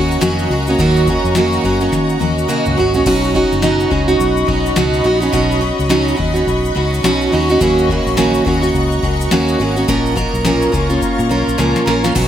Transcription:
Already playing: D#2 F#3 A#3 C#4 F#4 D#5 A#5 C#6
0.11 shaker
0.21 F2 D#3 F#3 A#3 C#4 F#4, snare, shaker
0.39 shaker
0.50 C#2 F#3 A#3 C#4 F#4
0.67 A#3 C#4 F#4, shaker
0.79 D#2 D#3 F#3 A#3 C#4 F#4, kick, shaker
0.97 shaker
1.07 F#3 A#3 C#4 F#4, kick, shaker
1.24 F2, shaker
1.35 D#3 F#3 A#3 C#4 F#4, snare, shaker
1.52 shaker
1.64 F#2 F#3 A#3 C#4 F#4, kick, shaker
1.80 A#3 C#4 F#4, shaker
1.92 D#3, kick, snare, shaker
2.09 shaker
2.19 D#2 F#3 A#3 C#4 F#4, high tom, shaker
2.38 shaker
2.48 D#3 F#3 A#3 C#4 F#4, mid tom, shaker
2.66 C#2, mid tom, shaker
2.77 G#1 F#3 A#3 C#4 F#4, floor tom
2.94 A#1 A#3 C#4 F#4, floor tom, shaker
3.06 B1 B2 F#3 C#4 D#4 F#4 B5 C#6, kick, crash
3.24 shaker
3.34 F#3 C#4 D#4 F#4, kick
3.52 F#1, shaker
3.62 B2 F#3 C#4 D#4 F#4, snare, shaker
3.80 shaker
3.90 C#2 F#3 C#4 D#4 F#4, kick
4.08 C#4 D#4 F#4, shaker
4.20 B1, kick, shaker
4.37 shaker
4.47 B1 F#3 C#4 D#4 F#4, kick
4.66 shaker
4.76 C#2 B2 F#3 C#4 D#4 F#4, snare, shaker
4.93 shaker
5.04 A#1 F#3 C#4 D#4 F#4
5.20 C#4 D#4 F#4, shaker
5.33 B1 B2 F#3 C#4 D#4 F#4, kick, shaker
5.51 shaker
5.61 F#3 C#4 D#4 F#4
5.79 C#2, shaker
5.89 B2 F#3 C#4 D#4 F#4, snare, shaker
6.08 shaker
6.17 D#2 F#3 C#4 D#4 F#4, kick
6.34 C#4 D#4 F#4, shaker
6.47 B1, kick, shaker
6.65 shaker
6.75 C#2 F#3 C#4 D#4 F#4
6.94 shaker
7.03 B1 B2 F#3 C#4 D#4 F#4, snare, shaker
7.21 shaker
7.32 D#2 F#3 C#4 D#4 F#4
7.49 C#4 D#4 F#4, shaker
7.59 D#2 D#3 F#3 A#3 C#4 F#4 A#5, kick, shaker
7.78 shaker
7.89 F#3 A#3 C#4 F#4, kick
8.07 A#1, shaker
8.17 D#3 F#3 A#3 C#4 F#4, snare, shaker
8.34 shaker
8.45 D#2 F#3 A#3 C#4 F#4, kick
8.62 A#3 C#4 F#4, shaker
8.75 C#2, kick, shaker
8.92 shaker
9.02 C#2 F#3 A#3 C#4 F#4, kick
9.21 shaker
9.31 D#2 D#3 F#3 A#3 C#4 F#4, snare, shaker
9.48 shaker
9.60 G#1 F#3 A#3 C#4 F#4
9.76 A#3 C#4 F#4, shaker
9.88 A#1 A#2 F3 A#3 C#4 F4 A#4 C#5, kick, shaker
10.06 shaker
10.16 A#3 C#4 F4 A#4, kick, shaker
10.34 B1, shaker
10.45 A#2 F3 A#3 C#4 F4 A#4, snare, shaker
10.62 shaker
10.72 C#2 A#3 C#4 F4 A#4, kick, shaker
10.89 A#3 C#4 F4 A#4, shaker
11.02 kick, shaker
11.19 A#2, shaker
11.29 B1 A#3 C#4 F4 A#4, shaker
11.47 A#1, shaker
11.58 C#2 A#2 F3 A#3 C#4 F4 A#4, snare, shaker
11.76 snare, shaker
11.86 A#1 A#3 C#4 F4 A#4, snare
12.04 A#3 C#4 F4 A#4, snare, shaker
12.15 B1 B2 D#3 F#3 B3 C#4 F#4 D#5 B5 C#6, kick, crash, shaker

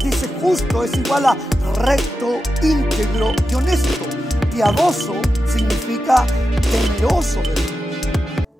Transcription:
Already playing: F1 D#3 F3 C4 D4 G#4 D5
0.00 closed hi-hat, claves
0.12 C2, snare, closed hi-hat
0.24 closed hi-hat
0.59 F1, closed hi-hat
0.70 kick, closed hi-hat
0.94 kick, claves
1.05 snare, closed hi-hat
1.17 closed hi-hat
1.28 claves
1.51 G1 G3 D4 F4 A#4, kick, closed hi-hat
1.75 closed hi-hat
1.87 closed hi-hat, claves
1.98 D1, snare, closed hi-hat
2.04 closed hi-hat
2.45 G1, closed hi-hat
2.56 closed hi-hat
2.91 snare, closed hi-hat
3.03 closed hi-hat
3.14 claves
3.18 claves
3.22 claves
3.26 claves
3.30 claves
3.34 C2 C3 D#3 A#3, kick, closed hi-hat, claves
3.49 closed hi-hat
3.52 closed hi-hat
3.55 closed hi-hat
3.58 closed hi-hat
3.61 closed hi-hat
3.64 closed hi-hat
3.67 closed hi-hat
3.70 closed hi-hat, claves
3.84 G1, snare, closed hi-hat
3.87 snare
3.90 snare
3.93 snare, closed hi-hat
4.04 closed hi-hat
4.11 closed hi-hat
4.31 C2, closed hi-hat
4.42 kick
4.66 kick, claves
4.69 kick, claves
4.71 kick, claves
4.74 kick, snare, closed hi-hat
4.89 closed hi-hat
4.91 closed hi-hat
4.93 closed hi-hat
4.96 closed hi-hat
4.98 closed hi-hat, claves
5.24 A#1 D4 G#4, kick, closed hi-hat
5.35 closed hi-hat
5.59 closed hi-hat, claves
5.70 F1, snare, closed hi-hat
5.82 closed hi-hat
6.17 A#1, closed hi-hat
6.28 closed hi-hat
6.40 A#1
6.57 kick
6.63 snare, closed hi-hat
6.66 snare
6.69 snare
6.72 snare
6.75 snare, closed hi-hat
6.78 snare
6.81 snare
6.84 snare, claves
6.98 D2, closed hi-hat
7.10 F1 D#3 F3 C4, kick, closed hi-hat
7.21 closed hi-hat
7.45 closed hi-hat, claves
7.56 C2, snare, closed hi-hat
7.68 closed hi-hat
8.03 F1, closed hi-hat
8.14 kick, closed hi-hat
8.38 kick

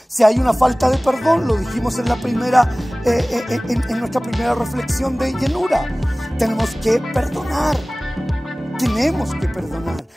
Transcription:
0.36 A1 C3 G3 A3 B3 E4 G4 A5, kick
0.52 A1, high conga
0.65 A1 C4
0.81 E2 C3 G3 A3 B3 E4 F#4
0.93 kick, snare, high conga
1.09 E4
1.21 A2 A3
1.37 C3 G3 A3 E4 B4, high conga
1.50 G1 A3, kick
1.65 A3
1.78 A1 C3 G3 A3 B3 E4, high conga
1.94 E4
2.06 A4, kick, snare
2.22 A2 C3 G3 A3 B3 D4
2.34 A3, high conga
2.50 B3
2.62 A1 C3 G3 A3 B3 E4, kick
2.78 A1, snare, high conga
2.91 A1 C4
3.06 E2 C3 G3 A3 B3 E4 F#4
3.19 kick, snare, high conga
3.35 E4
3.47 A2 A3
3.63 C3 G3 A3 E4 B4, high conga
3.76 A3, kick
3.92 A3
4.04 C3 G3 A3 B3 E4, high conga
4.20 E4
4.33 A4, kick, snare
4.48 D2 D3 F#3 A3 C4 D4
4.61 D4 C5 F#5, high conga
4.77 E4
4.89 D2 D3 F#3 A3 C4 D4 E4, kick
5.06 D2, high conga
5.18 D2 F#4
5.33 A1 D3 F#3 A3 C4 F#4 A4
5.46 kick, snare, high conga
5.62 A4
5.74 D1 D4
5.90 D3 F#3 A3 C4 E4, high conga
6.03 C2 D4, kick
6.19 D4
6.31 D2 D3 F#3 A3 C4 E4, high conga
6.47 A4
6.59 D5, kick, snare
6.75 D1 D3 F#3 A3 C4 D4
6.87 D4, high conga
7.03 E4
7.16 D2 D3 F#3 A3 C4 D4 E4, kick
7.32 D2, snare, high conga
7.44 D2 F#4
7.60 A1 D3 F#3 A3 C4 F#4 A4
7.72 kick, snare, high conga
7.88 A4
8.01 D1 D4
8.16 D3 F#3 A3 C4 E4, high conga
8.29 D4, kick
8.45 D4
8.57 D3 F#3 A3 C4 E4, high conga
8.73 A4
8.86 D5, kick, snare
9.01 D2 D3 F#3 A3 C4 D4
9.14 D4, high conga
9.30 E4
9.42 A1 C3 G3 A3 B3 E4 G4 A5, kick
9.58 A1, high conga
9.71 A1 C4
9.86 E2 C3 G3 A3 B3 E4 F#4

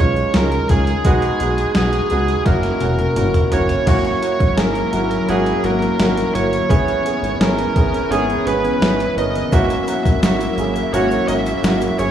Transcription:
0.00 B1 G#3 C#4 D#4 F4 C#5
0.16 closed hi-hat
0.34 C#2 G#3 C#4 D#4 F4 A#4, snare, closed hi-hat
0.52 closed hi-hat
0.69 C#2 G#3 C#4 D#4 F4 G#4, kick, closed hi-hat
0.87 closed hi-hat
1.05 B1 G#3 B3 D#4 F#4, kick, closed hi-hat
1.22 closed hi-hat
1.40 B1 G#3 B3 D#4 F#4, closed hi-hat
1.58 closed hi-hat
1.75 B1 G#3 B3 D#4 F#4 G#4, snare, closed hi-hat
1.93 closed hi-hat
2.10 C#2 G#3 B3 D#4 F#4, closed hi-hat
2.28 closed hi-hat
2.45 F#1 A#3 C#4 E4 F#4 A#4, kick, snare, closed hi-hat
2.63 snare, closed hi-hat
2.80 E1 A#3 C#4 E4 F#4, closed hi-hat, high tom
2.99 closed hi-hat, high tom
3.16 F#1 A#3 C#4 E4 F#4, closed hi-hat, mid tom
3.34 closed hi-hat, mid tom
3.51 F#1 A#3 C#4 E4 F#4 C#5, closed hi-hat, floor tom
3.69 closed hi-hat, floor tom
3.86 G#1 F#3 A#3 C#4 E4 F#4 C#5, kick, closed hi-hat, crash
4.05 closed hi-hat
4.21 A#3 C#4 E4 F#4, closed hi-hat
4.40 G#1, kick, closed hi-hat
4.56 G#1 A#3 C#4 E4 G#4 A#4, snare, closed hi-hat
4.75 closed hi-hat
4.92 G#1 A#3 C#4 E4 F#4, closed hi-hat
5.11 closed hi-hat
5.28 G#1 A#3 C#4 E4 F#4 G#4, closed hi-hat
5.46 closed hi-hat
5.63 G#1 A#3 C#4 E4 F#4 A#4, closed hi-hat
5.82 closed hi-hat
5.99 G#1 A#3 C#4 E4 F#4, snare, closed hi-hat
6.17 closed hi-hat
6.34 G1 A#3 C#4 E4 F#4 C#5, closed hi-hat
6.53 closed hi-hat
6.69 G#1 E3 B3 C#4 E4 G#4 C#5, kick, closed hi-hat
6.88 closed hi-hat
7.04 B3 C#4 E4 G#4, closed hi-hat
7.22 G#1, closed hi-hat
7.40 G#1 B3 C#4 E4 G#4 A#4, snare, closed hi-hat
7.58 closed hi-hat
7.75 G#1 B3 C#4 E4 G#4, kick, closed hi-hat
7.94 closed hi-hat
8.10 G#1 B3 C#4 E4 G#4, closed hi-hat
8.30 closed hi-hat
8.46 G#1 B3 C#4 E4 G#4 B4, closed hi-hat
8.65 closed hi-hat
8.82 G#1 B3 C#4 E4 G#4, snare, closed hi-hat
9.00 closed hi-hat
9.17 G1 B3 C#4 E4 A#4 D#5, closed hi-hat
9.35 closed hi-hat
9.51 G#1 F#3 A#3 C#4 E4 F#4 E5, kick, closed hi-hat, shaker
9.70 closed hi-hat, shaker
9.87 A#3 C#4 E4 F#4, closed hi-hat, shaker
10.05 G#1, kick, closed hi-hat, shaker
10.23 G#1 A#3 C#4 E4 F#4 E5, snare, closed hi-hat, shaker
10.40 closed hi-hat, shaker
10.57 G#1 A#3 C#4 E4 G#4, closed hi-hat, shaker
10.76 closed hi-hat, shaker
10.93 G#1 A#3 C#4 E4 F#4 C#5, closed hi-hat, shaker
11.11 closed hi-hat, shaker
11.28 G#1 A#3 C#4 E4 F#4 E5, closed hi-hat, shaker
11.46 closed hi-hat, shaker
11.63 G#1 A#3 C#4 E4 F#4, snare, closed hi-hat, shaker
11.81 closed hi-hat, shaker
11.99 G1 A#3 C#4 E4 G#4 C#5, closed hi-hat, shaker

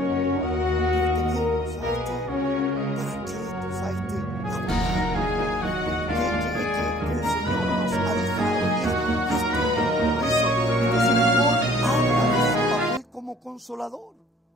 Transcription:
Already playing: F#1 F#2 C#4 F#4 A#4 C#5 F#5
0.42 D#2 F#4 D#5 F#5
1.35 A#4 A#5
1.82 B1 B2 A#3 G#4 A#4 B4 D#5 G#5
2.06 B3 B4
2.29 C#2 C#3 C#4 F#4 A#4 C#5 F#5
2.76 G#3 F4 G#4 A#4 D#5 F5
3.24 F#1 F#2 F#3 F#4 A#4 C#5 F#5
3.31 F#2
3.40 F#2
3.47 F#2
3.55 F#2
3.62 F#2
3.70 F#2
3.78 F#2
3.85 F#2
3.93 F#2 G#2
4.01 F#2
4.08 F#2
4.16 F#2 A#2
4.24 F#2
4.32 F#2
4.39 F#2
4.43 F#2 G#4 G#5
4.55 F#2
4.67 D#2 A#2 D#3 F#3 D#4 A#4 F#5 A#5, concert bass drum, crash
4.91 D#2 D#3 F#3 D#4
5.15 D#2 D#3 F#3 D#4 G#4 F5 G#5
5.39 D#2 D#3 F#3 D#4
5.62 D#2 A#2 D#3 F#3 D#4 F#4 D#5 F#5
5.85 D#2 D#3 F#3 G#3 D#4
6.08 D#2 A#2 D#3 G#3 A#3 D4 F4 D5 F5
6.31 D#2 D#3 A#3 D4
6.54 D#2 A#2 D#3 G#3 A#3 D4 G#4 G#5
6.78 D#2 D#3 A#3 D4
7.00 D#2 D#3 A#3 D4 A#4
7.22 D#2 D#3 A#3 D4 A#4 A#5
7.46 F#1 F#2 A#2 F#3 A#3 D#4 B4 D#5 B5
7.69 F#1 F#2 A#3 D#4
7.92 F#1 F#2 A#2 F#3 A#3 D#4 A#4 C#5 A#5
8.15 F#1 F#2 A#3 D#4
8.38 F#1 F#2 A#3 D#4 G#4 D#5 G#5
8.61 F#1 F#2 A#3 D#4
8.84 D#2 A#2 F#3 A#3 D#4 F#4 F#5
9.07 D#2 A#3 D#4
9.30 D#2 A#2 F#3 A#3 D#4 A#4 A#5
9.53 D#2 A#3 D#4 B4 B5
9.75 D#2 A#2 F#3 A#3 D#4 A#4 D#5 A#5
10.00 D#2 A#3 D#4
10.22 A#1 A#2 F#3 A#3 C#4 F#4 C#5 D#5 D#6
10.46 C#5 C#6
10.69 A#4
10.92 F5 F6
11.16 C#5
11.62 B1 B2 D#3 G#3 B3 D#4 D#5 D#6
11.85 C#5 C#6
12.09 F5
12.32 B4 B5
12.54 G#4 D#5 G#5
12.77 F4 F5

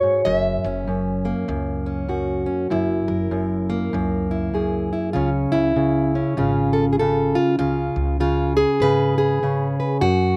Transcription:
Already playing: F#4 C#5
0.03 G#2
0.25 F#1 F#2 E5
0.64 F#1 C#4
0.88 F#2
1.25 A#3
1.48 C#2 F#2
1.86 C#4
2.09 F#2 F#4
2.46 C#4
2.70 F#1 F#2 E4
3.08 F#1 A#4
3.31 F#2
3.70 A#3
3.93 C#2 F#2
4.31 E4
4.54 F#2 G#4
4.93 E4
5.13 C#2 C#3 C#4 F4
5.52 C#2 E4
5.76 C#3
6.15 C#4
6.37 G#1 C#3 F4
6.73 A4
6.93 G#4
6.99 C#3 A4
7.35 F4
7.59 C#2 C#3 F4
7.96 C#2
8.20 C#3 F4
8.57 G#4
8.80 G#1 C#3 B4
9.18 G#4
9.43 C#3 C#4
9.80 B4
10.01 F#2 F#4

